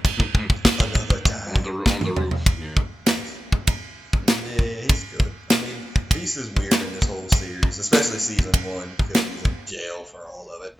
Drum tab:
CC |x---x-----------|----------------|----------------|----------------|
RD |----------------|b---b---b---b---|b---b---b---b---|b---b---b---b---|
SD |----o-------o---|----o-------o---|----o-------o---|----o-------o---|
T2 |-------------o--|----------------|----------------|----------------|
FT |--------------oo|----------------|----------------|----------------|
BD |ooooooooo-o-o---|o-o----oo--o--o-|o-o----oo--o--o-|o-o----oo--o--o-|